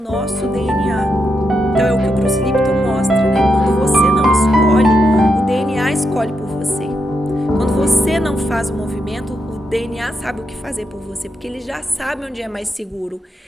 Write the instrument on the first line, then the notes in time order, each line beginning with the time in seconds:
grand piano
0.09 G1
0.13 D5
0.30 G3
0.41 B3 G4
0.55 D2
0.69 G3 A5
0.84 B3 G4
0.97 G5
1.11 D2
1.24 B3 G4
1.38 G3
1.50 D2 F#5
1.63 B3 G4
1.75 C2 E5
1.89 G3
2.02 C4 G4
2.15 G2
2.25 G3 D5
2.42 C4 G4
2.54 C5
2.69 G2
2.85 C4 G4
2.97 G3
3.10 G2 E5
3.24 C4 G4
3.36 D2 G5
3.53 G3
3.67 B3 G4
3.83 D3
3.95 G3 D6
4.11 B3 G4
4.24 D2 C6
4.40 A3
4.53 D#4 F#4 B5
4.71 A2
4.85 A3 A5
5.02 D#4 F#4
5.14 G2
5.18 G5
5.38 B3
5.57 D4 G4
5.74 D3
5.92 B3
6.11 D4 G4
6.49 D3
6.69 D4 G4
6.88 B3
7.08 D3
7.30 D4 G4
7.48 G1
7.54 D2
7.60 G3
7.66 B3
7.71 D4
7.77 G4